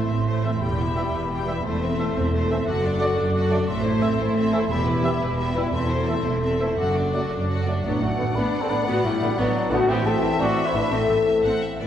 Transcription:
Already playing: E4 C5 C6
0.08 A1 A2 C4 A4 E5
0.28 A3 E4 C5
0.43 E3 A3 C4 A4 E5
0.60 E1 E2 G3 G4 G5 B5
0.78 B3 E4 E5
0.96 E3 G3 B3 G4 B4 E5 G5
1.12 E1 E2 B3 E4 E5
1.30 G3 G4 G5
1.45 E3 G3 B3 E4 B4 E5
1.49 E5
1.63 E1 E2 A3 A4 C5 C6
1.81 C4 C5 E5
1.97 E3 A3 C4 A4 C5 E5
2.15 E1 E2 C4 C5 E5
2.33 A3 A4 C5
2.50 E3 A3 C4 A4 C5 E5
2.66 F#1 F#2 F#4 A4 F#5 D6
2.84 D4 F#4 D5
3.00 F#3 A3 D4 F#4 A4 D5 F#5
3.16 F#1 F#2 D4 F#4 D5
3.35 F#4 A4 F#5
3.50 F#3 A3 D4 F#4 A4 D5
3.68 A1 A2 C4 A4 E5 C6
3.84 E4 C5
4.01 E3 A3 C4 A4 E5
4.18 A1 A2 E4 C5
4.36 C4 A4 E5
4.52 E3 A3 C4 E4 A4 C5 E5
4.69 E1 E2 B3 G4 E5 B5
4.86 E4 B4
5.02 E3 G3 B3 G4 E5
5.07 B3 B4
5.21 E1 E2 E4 B4
5.37 B3 G4 E5
5.55 E3 G3 B3 E4 B4 E5
5.72 E1 E2 C4 A4 E5 C6
5.90 E4 C5
6.07 E3 A3 C4 A4 E5
6.24 E1 E2 E4 C5
6.42 C4 A4 E5
6.60 E3 A3 C4 E4 A4 C5 E5
6.77 F#1 F#2 F#4 A4 F#5 D6
6.95 D4 F#4 D5
7.13 F#3 A3 D4 F#4 A4 D5 F#5
7.30 F#1 F#2 D4 F#4 D5
7.49 F#4 A4 F#5
7.66 F#3 A3 D4 F#4 A4 D5
7.83 A1 A2 F#3 B3 D4 D5 F#5
8.00 A1 A2 F#3 A3 F#4 F#5
8.17 A1 A2 D3 B3
8.35 A1 A2 B3 D4 B4 B5
8.61 C4 A4 A5
8.69 A1 A2 D3 B3 D4 B4 B5
8.86 A1 A2 B3 F#4 F#5
9.04 A1 A2 F#3 G3 E4 E5
9.20 A1 A2 D3 B3
9.37 A1 A2 F#3 B3 D4 D5
9.70 A1 A2 D3 A3 B3 F#4 F#5
9.87 A1 A2 E3 B3 C4 G4 E5 G5
10.05 A1 A2 A3 C4 A4 A5
10.22 A1 A2 E3
10.39 A1 A2 C4 F#4 D5 D6
10.66 E4 C5 C6
10.74 A1 A2 E3 D4 B4 B5
10.91 A1 A2 E3 C4 A4 A5
11.09 A1 A2 A3
11.27 A1 A2 E3
11.44 A1 A2 C4 F#5
11.62 E5
11.79 A1 A2 E3 D5

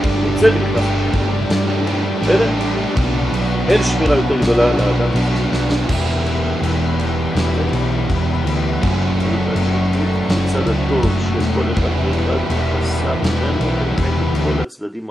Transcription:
Already playing: A4 D5 D6
0.02 G1 G3 A3 D4 G4 G5, kick, crash
0.39 G1 G3 A3 D4 G4, crash
0.57 A3 D4 G4
0.76 G1 G3 A3 D4 G4, crash
0.94 A3 D4 G4
1.12 G1 G3 A3 D4 G4, kick, crash
1.31 A3 D4 G4, muted overdriven electric guitar stroke
1.49 G2 G3 A3 D4 G4, snare, crash
1.68 A3 D4 G4
1.86 G3 A3 D4 G4, crash
2.04 D4 G4, muted overdriven electric guitar stroke
2.08 A3
2.22 A1 G3 A3 D4 G4, crash
2.59 G3 A3 D4 G4, crash
2.78 A3 D4 G4
2.96 B1 B2 F#3 B3 D4 F#4 B4 F#5 C#6, kick, crash
3.31 B1 B2 F#3 B3 D4, crash
3.36 F#4
3.50 B3 D4 F#4
3.68 B1 B2 F#3 B3 D4, crash
3.72 F#4
3.87 B3 D4 F#4
4.04 B2 F#3 B3 D4 F#4, kick, crash
4.24 B3 D4 F#4, muted overdriven electric guitar stroke
4.41 B1 B2 F#3 B3 D4 F#4, snare, crash
4.60 B3 D4 F#4
4.78 B1 B2 F#3 B3 D4, crash
4.82 F#4
4.96 B3 D4 F#4, muted overdriven electric guitar stroke
5.14 B1 B2 F#3 B3 D4, crash
5.19 F#4
5.35 snare
5.51 B1 B2 F#3 B3 D4 F#4, snare
5.69 B3 D4 F#4, snare
5.88 E1 E2 B2 E3 G3 B3 E4 G4 E5 F#5 B5, kick, crash
6.26 crash
6.61 E1 E3 G3 B3 E4, crash
6.99 crash
7.35 E1 E2 B2 E3 G3 B3 E4 G4, snare, crash
7.71 B1 E3 G3 B3 E4, crash
8.08 E1 E3 G3 B3 E4, kick, crash
8.45 D2, crash
8.81 F#1 F#2 C#3 F#3 A3 C#4 F#4 A4 E5 C#6, kick, crash
9.20 crash
9.55 F#1 F#3 A3 C#4 F#4, crash
9.93 crash
10.29 F#1 F#2 C#3 F#3 A3 C#4 F#4, snare, crash
10.66 C#2 F#3 A3 C#4 F#4, crash
11.02 F#1 F#3 A3 C#4 F#4, kick, crash
11.39 E1, snare, crash
11.76 E1 E2 B2 E3 G3 B3 E4 G4 B5, kick, crash
12.13 crash
12.50 E1 E3 G3 B3 E4, crash
12.87 crash
13.22 E1 E2 B2 E3 G3 B3, snare, crash
13.27 E4
13.60 B1 E3 G3 B3 E4, crash
13.96 E1 E3 G3 B3 E4, kick, crash
14.33 D2, crash

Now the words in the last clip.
יוצא ונכנס משם. בסדר? אין שמירה יותר גדולה לאדם מזה. מה זה? ההתעניינות בצד הטוב של כל אחד ואחד מכסה ממנו באמת את כל הצדדים